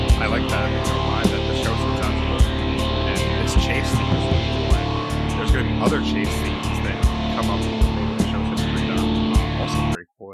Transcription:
0.09 D1 C4 E4 G4 C5, kick, closed hi-hat, maracas
0.28 maracas
0.48 D1 C4 E4 G4 C5, closed hi-hat
0.85 D1 C4 E4 G4 C5, closed hi-hat, maracas
1.24 D1 C4 E4 G4 C5, snare, closed hi-hat, maracas
1.62 D1 C4 E4 G4 C5, closed hi-hat, maracas
2.01 D1 C4 E4 G4 C5, closed hi-hat
2.39 D1 C4 E4 G4 C5, kick, closed hi-hat, maracas
2.58 maracas
2.77 D1 C4 E4 G4 C5, closed hi-hat, maracas
3.16 D1 C4 E4 G4 C5, closed hi-hat, maracas
3.56 D1 C4 E4 G4 C5, kick, snare
3.74 maracas
3.93 D1 C4 E4 G4 C5, high tom, maracas
4.12 mid tom
4.31 D1 C4 E4 G4 C5, mid tom
4.52 maracas
4.70 D1 D2 A2 D3 A3 F4, kick, closed hi-hat, maracas
5.10 D1, closed hi-hat
5.29 maracas
5.48 D1, kick, closed hi-hat
5.86 D1, snare, closed hi-hat, maracas
6.24 D1 D2 A2 D3 A3 F4, closed hi-hat
6.45 maracas
6.63 D1, closed hi-hat
6.84 maracas
7.02 D1 D2 A2 D3 A3 F4, kick, closed hi-hat, maracas
7.41 D1, closed hi-hat
7.62 maracas
7.81 D1, kick, closed hi-hat
8.19 D1, snare, closed hi-hat, maracas
8.57 D1 D2 A2 D3 A3 F4, closed hi-hat
8.77 maracas
8.96 D1, closed hi-hat
9.15 maracas
9.34 D1 D2 A2 D3 A3 F4, kick, closed hi-hat, maracas
9.74 D1, closed hi-hat

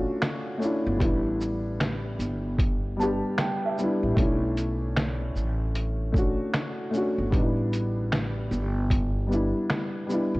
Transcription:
Already playing: A3 C#4 D4 F4 F#4
0.22 finger snap, snare, closed hi-hat
0.58 A3 C#4
0.62 D4 E4, shaker
0.87 G1
0.97 A1 G3 B3, kick
1.01 D4 E4, closed hi-hat
1.41 shaker
1.80 finger snap, snare, closed hi-hat
2.19 G1, closed hi-hat, shaker
2.59 kick, closed hi-hat
2.97 G3 B3 A5, shaker
3.01 D4 G4
3.38 G5, finger snap, snare, closed hi-hat
3.65 E5
3.77 G3 B3, shaker
3.81 D4 E4
4.03 A1
4.15 B1 A3 C#4, kick, closed hi-hat
4.19 D4 E4
4.57 closed hi-hat, shaker
4.96 finger snap, snare, closed hi-hat
5.35 A1, shaker
5.75 closed hi-hat
6.12 A3 C#4, kick
6.16 D4 F#4, shaker
6.54 finger snap, snare, closed hi-hat
6.91 A3 C#4, shaker
6.95 D4 F#4
7.18 G1
7.30 A1 G3 B3, kick, closed hi-hat
7.34 D4 D#4
7.43 E4
7.73 closed hi-hat, shaker
8.12 finger snap, snare, closed hi-hat
8.51 G1, shaker
8.90 kick, closed hi-hat
9.27 G3 B3
9.31 D4 E4, shaker
9.70 finger snap, snare, closed hi-hat
10.07 G3 B3, shaker
10.11 D4 E4
10.34 A1

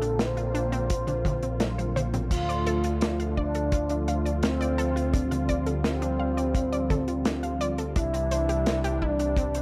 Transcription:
Already playing: A#1 D3 A#3 C4 F4 A4
0.02 D4, closed hi-hat
0.19 C4 C5, snare, closed hi-hat
0.37 F4, closed hi-hat
0.55 D4, closed hi-hat
0.72 C4, closed hi-hat
0.90 F4, kick, closed hi-hat
1.07 D4, closed hi-hat, mid tom
1.25 F4, kick, closed hi-hat, mid tom
1.43 C4, closed hi-hat
1.60 D4, snare, closed hi-hat, high tom
1.78 C5, closed hi-hat, high tom
1.96 C5, closed hi-hat, mid tom
2.14 C4, closed hi-hat, mid tom
2.31 D2 D3 F3 A3 F4 F5, kick, closed hi-hat, crash
2.49 D5, closed hi-hat
2.66 A4, closed hi-hat
2.84 F4, closed hi-hat
3.01 D4, snare, closed hi-hat
3.20 F5, closed hi-hat
3.37 D4 D5, kick
3.55 A4, closed hi-hat
3.72 F4, kick, closed hi-hat
3.89 D4, closed hi-hat
4.08 F5, closed hi-hat
4.26 D5, closed hi-hat
4.43 C4 F5, snare, closed hi-hat
4.61 D5, closed hi-hat
4.78 A4, closed hi-hat
4.96 F4, closed hi-hat
5.13 G3 D4, kick, closed hi-hat
5.31 F5, closed hi-hat, mid tom
5.49 D5, kick, closed hi-hat
5.66 A4, closed hi-hat
5.84 C4 F4, snare, closed hi-hat
6.02 D4, closed hi-hat
6.19 F5
6.37 D5, closed hi-hat
6.55 F5, kick, closed hi-hat
6.72 D5, closed hi-hat
6.90 A4, kick, closed hi-hat, mid tom
7.08 F4, closed hi-hat
7.25 D4, snare, closed hi-hat
7.43 F5, closed hi-hat
7.61 D5, closed hi-hat
7.78 A4, closed hi-hat
7.96 C2 C3 E3 G3 D4 E4, kick, closed hi-hat
8.14 C4, closed hi-hat
8.31 C5, closed hi-hat
8.49 G4, closed hi-hat
8.66 C5, snare, closed hi-hat
8.84 G4, closed hi-hat
9.02 D4 E4, kick
9.19 D4, closed hi-hat
9.37 C4, kick, closed hi-hat
9.54 C5, closed hi-hat

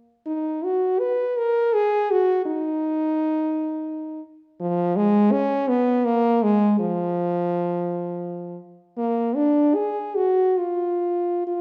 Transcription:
0.26 D#4
0.64 F#4
1.00 B4
1.37 A#4
1.75 G#4
2.11 F#4
2.46 D#4
4.60 F3
4.96 G#3
5.32 C#4
5.68 B3
6.05 A#3
6.43 G#3
6.79 F3
8.98 A#3
9.36 D4
9.75 G#4
10.15 F#4
10.59 F4
11.47 F4

